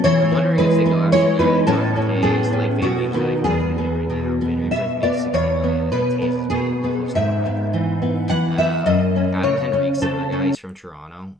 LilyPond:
\new Staff \with { instrumentName = "Nylon-string guitar" } { \time 3/4 \key e \major \tempo 4 = 104 << { <e' cis''>4 <e' b'>4 <e' cis''>8 <dis' b'>8 | <cis' a'>4 <b gis'>4 <b fis'>4 | <b gis'>2 e''8 d''8 | cis''4 b'4 gis'4 |
e''4. r8 fis''8 e''8 | dis''4 cis''4 a'4 | } \\ { e8 b8 gis8 b8 gis8 b8 | a,8 cis'8 a8 cis'8 b,8 <dis b>8 | e,8 b8 b,8 b8 b,8 b8 | e,8 b8 b,8 b8 b,8 b8 |
gis,8 b8 e8 b8 e8 b8 | fis,8 cis'8 cis8 cis'8 cis8 cis'8 | } >> }